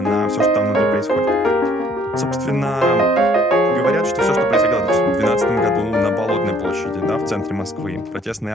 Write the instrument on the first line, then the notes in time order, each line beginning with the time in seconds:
grand piano
0.05 G#3 D#4 G#4
0.25 C4
0.40 D#4 C5 D#5
0.57 C4
0.75 G#3 A#4 C#5
0.92 D#4
1.10 C4 G#4 C5
1.27 D#4 F4 G#4
1.45 A#3 G4 A#4
1.62 C#4
1.79 A#3
1.96 G4
2.14 C3
2.31 C4
2.48 G#3
2.65 G#4
2.82 F3 G#4 C5
2.99 C4 C5 D#5
3.16 G#3 C#5 F5
3.34 F4 C5 D#5
3.51 F3 G#4 C#5
3.69 C4
3.84 G#3 G#4 C5
4.03 F4
4.19 G3 G4 A#4
4.37 A#3 A#4 C#5
4.53 D#4 C5 D#5
4.72 A#3
4.88 F3 G#4 C#5
5.07 C#4
5.23 G#3 G#4 C5
5.41 F4 G4 A#4
5.57 F3 F4 G#4
5.77 A#3
5.93 D4 A#4 D5
6.12 A#3
6.29 F3 G#4 C5
6.47 D4
6.65 A#3 G4 A#4
6.84 D4
7.02 D#3 D#4 G4
7.22 A#3
7.40 D#4
7.59 A#3
7.78 D#3
7.97 D#4
8.16 A#3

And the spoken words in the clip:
на все, что там внутри происходит. Собственно, говорят, что все, что происходило, допустим, в 2012 году на Болотной площади, да, в центре Москвы, протестные